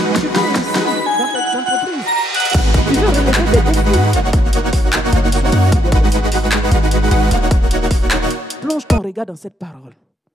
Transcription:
Already playing: G#3 D#4 F#4 B4 F#5, riser
0.16 kick, snare, closed hi-hat
0.36 G#3 D#4 F#4 B4 F#5 B5, snare, closed hi-hat
0.56 kick, snare, closed hi-hat
0.66 B5
0.74 G#3 D#4 F#4 B4 F#5, snare, closed hi-hat
0.86 B5
0.95 B5
1.06 G#5
1.35 F#5
1.46 F#5
1.66 F#5
1.75 reverse cymbal
2.06 A#5
2.15 A#5
2.34 F#5, closed hi-hat
2.40 closed hi-hat
2.45 closed hi-hat
2.50 closed hi-hat
2.54 G#1 G#3 D#4 F#4 B4 F#5, kick, closed hi-hat, crash, downlifter
2.74 kick, closed hi-hat
2.94 closed hi-hat
3.14 open hi-hat
3.34 clap, closed hi-hat
3.54 G#1 G#3 D#4 F#4 B4 F#5, closed hi-hat
3.74 closed hi-hat
3.93 G#2 G#3 D#4 F#4 B4 F#5, closed hi-hat
4.13 F#1 A#3 D#4 F#4 C#5 F#5, closed hi-hat
4.33 kick, closed hi-hat
4.53 closed hi-hat
4.73 kick, open hi-hat
4.93 clap, closed hi-hat
5.13 F#1 A#3 D#4 F#4 C#5 F#5, closed hi-hat
5.32 closed hi-hat
5.52 F#2 A#3 D#4 F#4 C#5 F#5, closed hi-hat
5.72 G#1 G#3 D#4 F#4 B4 F#5, kick, closed hi-hat
5.92 kick, closed hi-hat
6.12 closed hi-hat
6.32 open hi-hat
6.52 clap, closed hi-hat
6.71 G#1 G#3 D#4 F#4 B4 F#5, closed hi-hat
6.91 closed hi-hat
7.11 G#1 G#3 D#4 F#4 B4 F#5, closed hi-hat
7.31 D#1 A#3 D#4 F#4 C#5 F#5, closed hi-hat
7.51 kick, closed hi-hat
7.71 closed hi-hat
7.91 kick, open hi-hat
8.11 clap, closed hi-hat
8.30 closed hi-hat
8.50 closed hi-hat
8.70 closed hi-hat
8.90 G#1 G#3 D#4 F#4 B4 D#5 F#5, kick, closed hi-hat

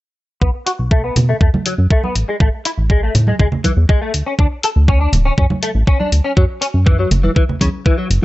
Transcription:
0.42 B1 B3, kick
0.66 F#4, open hi-hat
0.79 B1
0.91 A3, kick
1.04 B3
1.16 B2, open hi-hat, low conga
1.29 A3
1.41 E2 A3, kick
1.54 high conga, low conga
1.66 F#3, open hi-hat
1.78 F#2
1.91 A3, kick
2.04 B3, high conga
2.15 A1, open hi-hat
2.29 G#3
2.40 A1 A3, kick
2.65 E4, open hi-hat
2.77 A1
2.90 G#3, kick
3.03 A3
3.15 A2, open hi-hat, low conga
3.27 G#3, high conga
3.39 C#2 G#3, kick
3.52 low conga
3.64 E3, kick, open hi-hat, high conga
3.77 E2
3.89 G#3, kick
4.02 A3
4.14 D2, open hi-hat
4.26 C#4
4.39 D2 D4, kick
4.63 A4, open hi-hat
4.76 D2
4.88 C#4, kick
5.00 D4
5.13 D1, open hi-hat, low conga
5.25 C#4
5.38 F#2 C#4, kick
5.50 high conga, low conga
5.63 A3, open hi-hat
5.75 A1
5.87 C#4, kick
6.00 D4, high conga
6.12 D2, open hi-hat
6.24 C#4
6.37 F#2 F#3, kick
6.61 C#4, open hi-hat
6.74 F#2
6.86 E3, kick
6.99 F#3
7.11 F#1, open hi-hat, low conga
7.23 E3, high conga
7.36 E3, kick
7.48 E2, low conga
7.61 E2 C#3, kick, open hi-hat, high conga
7.86 E3, kick
7.98 F#3
8.10 F#1, open hi-hat

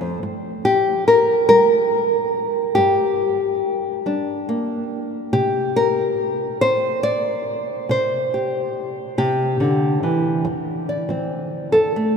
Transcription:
Already playing: F3 A3 C4 C5
0.01 F2
0.23 G2
0.65 G4
1.08 A#4
1.49 G3 A#4
2.75 G2 G4
4.06 G3 D4
4.49 A#3
5.33 C3 G4
5.76 A#4
6.61 C4 C5
7.03 D5
7.89 C3 C5
8.34 G4
9.18 C3 G4
9.60 D3
10.03 E3
10.45 F2
10.89 D5
11.09 F3 C4
11.72 F2 A4
11.96 A3

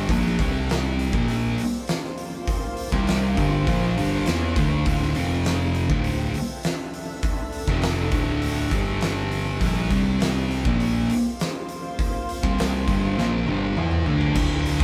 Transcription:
0.09 A#1 A#2 F3 A#3, kick, open hi-hat
0.27 snare
0.39 C2 C3 G3 C4, kick, open hi-hat
0.70 snare, open hi-hat
0.99 open hi-hat
1.13 A#1 A#2 F3 A#3 F4 C5, kick
1.28 open hi-hat
1.58 open hi-hat
1.88 snare, open hi-hat
2.04 snare
2.18 open hi-hat
2.47 kick, open hi-hat
2.77 open hi-hat
2.92 C2 C3 G3 C4, kick
3.07 snare, open hi-hat
3.37 G1 G2 D3 G3, kick, open hi-hat
3.67 A#1 A#2 F3 A#3, kick, open hi-hat
3.97 G1 G2 D3 G3, open hi-hat
4.26 E2 E3 B3 E4, snare, open hi-hat
4.56 D2 D3 A3 D4, kick, open hi-hat
4.86 D1 D2 A2 D3, kick, open hi-hat
5.03 snare
5.15 F1 F2 C3 F3, open hi-hat
5.45 snare, open hi-hat
5.75 open hi-hat
5.89 D1 D2 A2 D3 D4 A4 E5, kick
6.04 open hi-hat
6.34 open hi-hat
6.63 snare, open hi-hat
6.94 open hi-hat
7.23 kick, open hi-hat
7.52 open hi-hat
7.67 F1 F2 C3 F3, kick
7.82 snare, open hi-hat
8.11 D1 D2 A2 D3, kick, open hi-hat
8.42 open hi-hat
8.71 G1 G2 D3 G3, kick, open hi-hat
9.01 snare, open hi-hat
9.32 open hi-hat
9.61 A#1 A#2 F3 A#3, kick, open hi-hat
9.90 C2 C3 G3 C4, kick, open hi-hat
10.20 snare, open hi-hat
10.51 open hi-hat
10.64 A#1 A#2 F3 A#3 F4 C5, kick
10.80 open hi-hat
11.10 open hi-hat
11.40 snare, open hi-hat
11.69 open hi-hat
11.99 kick, open hi-hat
12.29 open hi-hat
12.43 C2 C3 G3 C4, kick
12.59 snare, open hi-hat
12.87 G1 G2 D3 G3, kick, open hi-hat
13.02 D5
13.17 A#1 A#2 F3 A#3, snare
13.47 G1 G2 D3 G3, high tom
13.77 E2 E3 B3 E4, mid tom
13.91 mid tom
14.06 D2 D3 A3 D4, floor tom
14.21 floor tom
14.35 D1 D2 A2 D3, kick, crash
14.66 open hi-hat

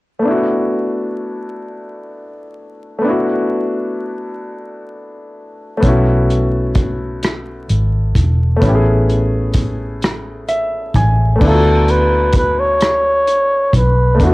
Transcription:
0.19 A3 B3
0.25 D4 E4
0.31 F#4
2.99 A3 B3
3.04 D4 E4
3.10 F#4
5.77 A3 B3
5.83 B1 C#4 E4, kick, closed hi-hat
5.89 F#4
6.30 closed hi-hat
6.75 kick, closed hi-hat
7.23 cross-stick, closed hi-hat
7.69 G#1, closed hi-hat
8.15 E1, kick, closed hi-hat
8.57 A3 B3
8.62 A1 C#4 E4, kick, closed hi-hat
8.69 G4
8.75 G#4
9.10 closed hi-hat
9.54 kick, closed hi-hat
10.02 cross-stick, closed hi-hat
10.48 E5, closed hi-hat
10.94 A1 G#5, kick, closed hi-hat
11.36 A3 B3
11.41 D2 D4 E4, kick, crash
11.46 F4 A4
11.54 F#4
11.88 B4, closed hi-hat
12.33 kick, closed hi-hat
12.37 B4
12.60 C#5
12.81 cross-stick, closed hi-hat
13.28 B1, closed hi-hat
13.73 B1 B4, kick, closed hi-hat
14.15 A3 B3
14.20 E2 D4 E4 F#4, kick, closed hi-hat
14.26 F#4

